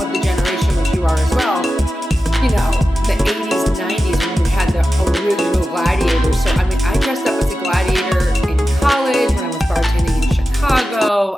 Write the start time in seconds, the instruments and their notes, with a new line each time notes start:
Already playing: ambient pad A3 C#4 E4 G#4, string section A3 E4 C#5 F#5
0.00 shaker
0.15 claves, shaker
0.23 kick, open hi-hat
0.38 fm bass F#1, cross-stick, closed hi-hat, shaker
0.47 clap, shaker
0.62 kick, closed hi-hat, shaker
0.70 fm bass F#1, cross-stick, open hi-hat
0.85 closed hi-hat, claves, shaker
0.93 fm bass C#2, kick, shaker
1.09 closed hi-hat, shaker
1.17 open hi-hat
1.32 fm bass C#2, tine electric piano C#4 E4 G#4 B4 C#5, closed hi-hat, shaker
1.37 string section B4 G#5, clap, shaker
1.55 shaker
1.64 tine electric piano C#4 E4 G#4 B4 C#5, open hi-hat, claves
1.79 fm bass C#2, closed hi-hat, shaker
1.87 shaker
2.02 closed hi-hat, shaker
2.11 fm bass A1, kick, open hi-hat, claves
2.26 fm bass A1, cross-stick, closed hi-hat, shaker
2.30 string section A3 G5 C6, clap, shaker
2.49 kick, closed hi-hat, shaker
2.58 fm bass E1, cross-stick, open hi-hat
2.73 closed hi-hat, claves, shaker
2.81 fm bass F#1, ambient pad A3 C#4 E4 G#4, kick, shaker
2.96 closed hi-hat, shaker
3.04 open hi-hat
3.19 fm bass F#1, tine electric piano C#4 E4 F#4 A4 C#5, closed hi-hat, shaker
3.28 string section F#5, clap, shaker
3.43 shaker
3.51 tine electric piano C#4 E4 F#4 A4 C#5, open hi-hat, claves
3.66 fm bass F#1, string section C#5, closed hi-hat, shaker
3.75 shaker
3.90 claves, shaker
3.98 kick, open hi-hat
4.13 fm bass F#1, cross-stick, closed hi-hat, shaker
4.22 clap, shaker
4.37 kick, closed hi-hat, shaker
4.45 fm bass F#1, cross-stick, open hi-hat
4.60 closed hi-hat, claves, shaker
4.68 fm bass C#2, kick, shaker
4.83 closed hi-hat, shaker
4.92 open hi-hat
5.05 fm bass C#2, tine electric piano C#4 E4 G#4 B4 C#5, string section B4, closed hi-hat, shaker
5.12 string section G#5, clap, shaker
5.30 closed hi-hat, shaker
5.39 tine electric piano C#4 E4 G#4 B4 C#5, open hi-hat, claves
5.54 fm bass C#2, closed hi-hat, shaker
5.62 shaker
5.77 string section C6, closed hi-hat, shaker
5.86 fm bass A1, kick, open hi-hat, claves
6.01 fm bass A1, tine electric piano C4 E4 G4 A4 C5, cross-stick, closed hi-hat, shaker
6.06 string section G5, clap, shaker
6.24 tine electric piano C4 E4 G4 A4 C5, kick, closed hi-hat, shaker
6.33 fm bass E1, open hi-hat
6.48 clap, closed hi-hat, claves, shaker
6.56 fm bass F#1, ambient pad A3 C#4 G#4, kick, shaker
6.71 closed hi-hat, shaker
6.79 open hi-hat
6.94 fm bass F#1, tine electric piano C#4 E4 F#4 A4 C#5, closed hi-hat, shaker
7.00 string section C#5 F#5, clap, shaker
7.18 shaker
7.26 tine electric piano C#4 E4 F#4 A4 C#5, open hi-hat, claves
7.41 fm bass F#1, closed hi-hat, shaker
7.50 shaker
7.65 claves, shaker
7.73 kick, open hi-hat
7.88 fm bass F#1, cross-stick, closed hi-hat, shaker
7.97 clap, shaker
8.12 synth pluck C#5, kick, closed hi-hat, shaker
8.20 fm bass F#1, cross-stick, open hi-hat
8.35 closed hi-hat, claves, shaker
8.43 fm bass C#2, ambient pad B3, synth pluck G#4, kick, shaker
8.59 synth pluck G#4, closed hi-hat, shaker
8.67 open hi-hat
8.82 fm bass C#2, tine electric piano C#4 E4 G#4 B4 C#5, closed hi-hat, shaker
8.87 string section G#5 B5, clap, shaker
9.05 shaker
9.14 tine electric piano C#4 E4 G#4 B4 C#5, open hi-hat, claves
9.29 fm bass C#2, closed hi-hat, shaker
9.37 shaker
9.52 closed hi-hat, shaker
9.61 fm bass A1, synth pluck G5, kick, open hi-hat, claves
9.76 fm bass A1, synth pluck G5, cross-stick, closed hi-hat, shaker
9.81 string section G5, synth pluck A5, clap, shaker
9.99 kick, closed hi-hat, shaker
10.07 fm bass E1, cross-stick, open hi-hat
10.22 closed hi-hat, claves, shaker
10.31 fm bass F#1, ambient pad A3 C#4 G#4, kick, shaker
10.46 string section F#5, closed hi-hat, shaker
10.54 open hi-hat
10.69 fm bass F#1, tine electric piano C#4 E4 F#4 A4 C#5, closed hi-hat, shaker
10.76 string section C#5, clap, shaker
10.93 shaker
11.01 tine electric piano C#4 E4 F#4 A4 C#5, open hi-hat, claves